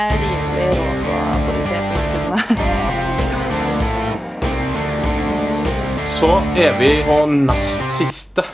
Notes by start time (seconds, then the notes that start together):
0.10 D2 D3 A3 D4, kick, crash
0.72 C2 C3 G3 C4, kick, snare, crash
1.04 D2 D3 A3 D4
1.33 kick, crash
1.65 G2 G3 D4 G4
1.95 D2 D3 A3 D4, kick, snare, crash
2.27 muted fingered electric bass stroke, muted overdriven electric guitar stroke
2.57 G2 G3 D4 G4, kick, crash
2.88 C3 C4 G4 C5
3.19 kick, snare, crash
3.50 D2 D3 A3 D4
3.80 A2 A3 E4 A4, kick, crash
4.12 muted fingered electric bass stroke, muted overdriven electric guitar stroke
4.42 C2 C3 G3 C4, kick, snare, crash
4.74 D2 D3 A3 D4
5.04 D2 D3 A3 D4, kick, crash
5.65 C2 C3 G3 C4, kick, snare, crash
5.97 D2 D3 A3 D4
6.26 kick, crash
6.58 G2 G3 D4 G4
6.88 D2 D3 A3 D4, kick, snare, crash
7.19 muted overdriven electric guitar stroke, muted fingered electric bass stroke
7.49 G2 G3 D4 G4, kick, crash
7.80 C3 C4 G4 C5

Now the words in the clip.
rimelig rå på, på de trepoengsskuddene. Så er vi på nest siste